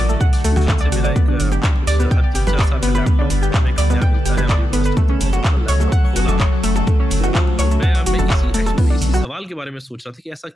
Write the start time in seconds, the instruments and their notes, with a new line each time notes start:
Already playing: analog synth bass A1, ambient pad D3 F#3 A3 F#4 A4
0.09 synth pluck A3 A4, high bongo, shaker
0.21 synth pluck F#5 F#6, kick, shaker
0.33 open hi-hat
0.44 analog synth bass D2, synth pluck A3 A4, open hi-hat, shaker
0.56 analog synth bass D2, synth pluck F#4 F#5, high bongo, high conga, low conga, shaker
0.68 synth pluck A3 A4, kick, clap, shaker
0.81 synth pluck D5 D6
0.92 analog synth bass A1, synth pluck F#4 F#5, open hi-hat, shaker
1.04 synth pluck D5 D6, high bongo, shaker
1.16 ambient pad G3 B3 G4 B4, synth pluck B3 B4, kick, high conga, shaker
1.28 synth pluck D4 D5
1.40 analog synth bass G1, open hi-hat, low conga, shaker
1.52 synth pluck G4 G5, high bongo, shaker
1.63 kick, clap, shaker
1.76 high conga
1.87 analog synth bass D2, synth pluck D5 D6, open hi-hat, shaker
2.00 synth pluck B3 B4, high bongo, shaker
2.11 synth pluck G5 G6, kick, shaker
2.35 analog synth bass G1, synth pluck G4 G5, open hi-hat, shaker
2.47 analog synth bass G1, synth pluck B4 B5, high bongo, high conga, shaker
2.59 synth pluck D5 D6, kick, clap, shaker
2.83 analog synth bass G1, synth pluck B3 B4, open hi-hat, shaker
2.95 synth pluck B4 B5, high bongo, shaker
3.06 synth pluck B3 B4, ambient pad A4, kick, high conga, shaker
3.19 synth pluck D4 D5
3.30 analog synth bass G1, open hi-hat, low conga, shaker
3.42 synth pluck G4 G5, high bongo, shaker
3.54 kick, clap, shaker
3.67 high conga
3.78 analog synth bass D2, synth pluck D5 D6, clap, open hi-hat, shaker
3.90 synth pluck B3 B4, high bongo, shaker
4.02 synth pluck G5 G6, kick, shaker
4.25 analog synth bass G1, synth pluck G4 G5, open hi-hat, shaker
4.37 analog synth bass G1, synth pluck B4 B5, high bongo, high conga, low conga, shaker
4.49 synth pluck D5 D6, kick, clap, shaker
4.73 analog synth bass G1, synth pluck B3 B4, open hi-hat, shaker
4.85 synth pluck B4 B5, high bongo, shaker
4.97 ambient pad C#3 F#3 A3 F#4, synth pluck A3 A4, kick, high conga, shaker
5.09 synth pluck C#4 C#5
5.21 analog synth bass F#1, open hi-hat, low conga, shaker
5.33 synth pluck F#4 F#5, high bongo, shaker
5.44 kick, clap, shaker
5.57 high conga
5.68 analog synth bass C#2, synth pluck C#5 C#6, open hi-hat, shaker
5.80 synth pluck A3 A4, high bongo, shaker
5.92 synth pluck F#5 F#6, kick, shaker
6.16 analog synth bass F#1, synth pluck F#4 F#5, open hi-hat, shaker
6.28 analog synth bass F#1, synth pluck A4 A5, high bongo, high conga, shaker
6.40 synth pluck C#5 C#6, kick, clap, shaker
6.64 analog synth bass F#1, synth pluck A3 A4, open hi-hat, shaker
6.76 synth pluck A4 A5, high bongo, shaker
6.87 synth pluck A3 A4, kick, high conga, shaker
7.00 synth pluck C#4 C#5
7.10 analog synth bass F#1, open hi-hat, low conga, shaker
7.23 synth pluck F#4 F#5, high bongo, shaker
7.35 kick, clap, shaker
7.47 high conga
7.59 analog synth bass C#2, synth pluck C#5 C#6, clap, open hi-hat, shaker
7.71 synth pluck A3 A4, high bongo, shaker
7.83 synth pluck F#5 F#6, kick, shaker
7.95 open hi-hat
8.06 analog synth bass F#1, synth pluck F#4 F#5, open hi-hat, shaker
8.18 analog synth bass F#1, synth pluck A4 A5, high bongo, high conga, low conga, shaker
8.30 synth pluck C#5 C#6, kick, clap, shaker
8.54 analog synth bass E1, synth pluck A3 A4, open hi-hat, shaker
8.66 synth pluck A4 A5, high bongo, shaker
8.78 ambient pad D3 F#3 B3 B4, synth pluck B3 B4, synth texture F#5 F#6, kick, crash, high conga, shaker
8.90 synth pluck D4 D5
9.01 analog synth bass B1, open hi-hat, low conga, shaker
9.14 synth pluck F#4 F#5, high bongo, shaker